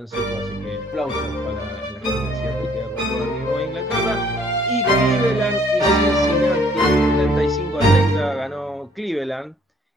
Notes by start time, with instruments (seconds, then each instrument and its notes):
0.14 double bass section G1, cello section G2, viola section G3 A#4, violin section D5 D6
0.63 violin section C5
1.10 double bass section D2, cello section D2, viola section G3 A#4, violin section A#4 D6
1.34 violin section C5
1.58 violin section D5
1.81 violin section D5
2.04 double bass section C2, cello section C3, viola section A3 A4, violin section C5 D#6
2.27 violin section D#5
2.52 violin section C5
2.98 double bass section C2, cello section C3, viola section A3 A4, violin section A4 D#6
3.22 violin section A#4
3.45 violin section C5
3.69 violin section A4
3.92 double bass section A#1, cello section A#2, viola section A#3 G4, violin section G5 D6
4.40 violin section F5
4.86 double bass section C2, cello section C3, viola section G3 G4, violin section D#5 C6
5.11 violin section D5
5.35 violin section D#5
5.83 double bass section D2, cello section D3, viola section G3 G4, violin section D5 A#5
6.31 violin section C5
6.56 violin section A#4
6.80 double bass section D2, cello section D3, viola section A3 F#4, violin section A4 C6
7.30 violin section A4
7.81 double bass section G1, cello section G2, viola section A#3 G4, violin section A#4 A#5